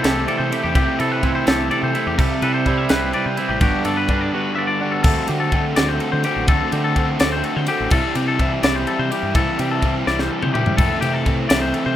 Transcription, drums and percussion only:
0.04 snare, ride
0.28 ride
0.52 ride
0.75 kick, ride
1.00 ride
1.23 kick, ride
1.47 snare, ride
1.71 ride
1.95 ride
2.19 kick, crash
2.42 ride
2.66 kick, ride
2.89 snare, ride
3.13 ride
3.37 ride
3.61 kick, ride
3.85 ride
4.08 kick, ride
5.04 kick, crash
5.28 ride
5.52 kick, ride
5.76 snare, ride
6.00 ride
6.24 ride
6.48 kick, ride
6.72 ride
6.96 kick, ride
7.20 snare, ride
7.44 ride
7.67 ride
7.90 kick, crash
8.15 ride
8.39 kick, ride
8.63 snare, ride
8.87 ride
9.12 ride
9.35 kick, ride
9.59 ride
9.82 kick, ride
10.07 snare
10.19 snare
10.42 mid tom
10.55 mid tom
10.66 floor tom
10.78 kick, crash
11.02 ride
11.26 kick, ride
11.50 snare, ride
11.74 ride

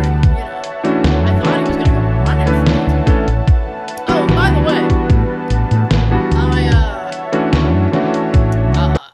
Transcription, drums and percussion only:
0.03 closed hi-hat
0.23 kick, closed hi-hat
0.64 closed hi-hat
0.85 closed hi-hat
1.04 snare, closed hi-hat
1.45 snare, closed hi-hat
1.66 closed hi-hat
1.85 kick, closed hi-hat
2.26 closed hi-hat
2.47 closed hi-hat
2.66 snare, closed hi-hat
3.07 kick, closed hi-hat
3.28 closed hi-hat
3.48 kick, closed hi-hat
3.88 closed hi-hat
4.09 closed hi-hat
4.29 snare, closed hi-hat
4.69 closed hi-hat
4.90 kick, closed hi-hat
5.10 kick, closed hi-hat
5.50 closed hi-hat
5.71 closed hi-hat
5.91 snare, closed hi-hat
6.31 closed hi-hat
6.52 closed hi-hat
6.72 kick, closed hi-hat
7.12 closed hi-hat
7.33 closed hi-hat
7.53 snare, closed hi-hat
7.93 snare, closed hi-hat
8.14 closed hi-hat
8.34 kick, closed hi-hat
8.75 closed hi-hat

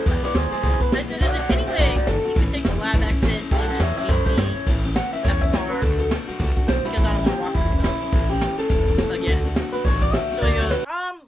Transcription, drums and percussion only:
0.06 kick, ride
0.24 snare, ride
0.35 snare, ride
0.52 ride
0.64 kick, snare, ride
0.81 kick, ride
0.92 snare, ride
1.10 ride
1.21 kick, ride
1.38 snare, ride
1.49 snare, ride
1.67 ride
1.78 kick, snare, ride
1.95 kick, snare, ride
2.07 snare, ride
2.25 ride
2.36 kick, ride
2.53 ride
2.65 snare, ride
2.82 ride
2.94 kick, ride
3.11 kick, ride
3.23 snare, ride
3.40 ride
3.51 kick, ride
3.69 ride
3.80 snare, ride
3.97 ride
4.09 kick, ride
4.26 kick, ride
4.38 snare, ride
4.55 ride
4.66 kick, ride
4.84 snare, ride
4.96 snare, ride
5.13 ride
5.25 kick, snare, ride
5.42 kick, ride
5.54 snare, ride
5.71 ride
5.82 kick, ride
5.99 ride
6.11 snare, ride
6.28 ride
6.40 kick, ride
6.57 kick, ride
6.68 snare, ride
6.86 ride
6.97 kick, ride
7.15 ride
7.26 snare, ride
7.44 ride
7.55 kick, ride
7.72 kick, ride
7.84 snare, ride
8.01 ride
8.12 kick, ride
8.30 ride
8.41 snare, ride
8.59 ride
8.70 kick, snare, ride
8.87 kick, snare, ride
8.98 snare, ride
9.16 ride
9.27 kick, ride
9.44 ride
9.56 snare, ride
9.73 ride
9.85 kick, ride
10.02 kick, ride
10.14 snare, ride
10.31 snare, ride
10.42 kick, ride
10.60 snare, ride
10.71 snare, ride

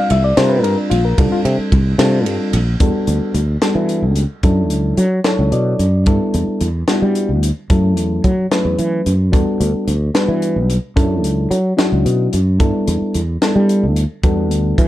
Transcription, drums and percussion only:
0.10 ride
0.37 snare, ride
0.64 ride
0.91 ride
1.18 kick, ride
1.45 ride
1.72 kick, ride
1.99 snare, ride
2.26 ride
2.53 ride
2.80 kick, closed hi-hat
3.07 closed hi-hat
3.34 closed hi-hat
3.62 snare, closed hi-hat
3.89 closed hi-hat
4.16 closed hi-hat
4.43 kick, closed hi-hat
4.70 closed hi-hat
4.97 closed hi-hat
5.24 snare, closed hi-hat
5.52 closed hi-hat
5.79 closed hi-hat
6.06 kick, closed hi-hat
6.34 closed hi-hat
6.61 closed hi-hat
6.88 snare, closed hi-hat
7.15 closed hi-hat
7.43 closed hi-hat
7.70 kick, closed hi-hat
7.97 closed hi-hat
8.24 kick, closed hi-hat
8.52 snare, closed hi-hat
8.79 closed hi-hat
9.06 closed hi-hat
9.33 kick, closed hi-hat
9.61 closed hi-hat
9.88 closed hi-hat
10.15 snare, closed hi-hat
10.42 closed hi-hat
10.70 closed hi-hat
10.97 kick, closed hi-hat
11.24 closed hi-hat
11.51 closed hi-hat
11.79 snare, closed hi-hat
12.06 closed hi-hat
12.33 closed hi-hat
12.60 kick, closed hi-hat
12.88 closed hi-hat
13.14 closed hi-hat
13.42 snare, closed hi-hat
13.69 closed hi-hat
13.96 closed hi-hat
14.23 kick, closed hi-hat
14.51 closed hi-hat
14.78 kick, closed hi-hat

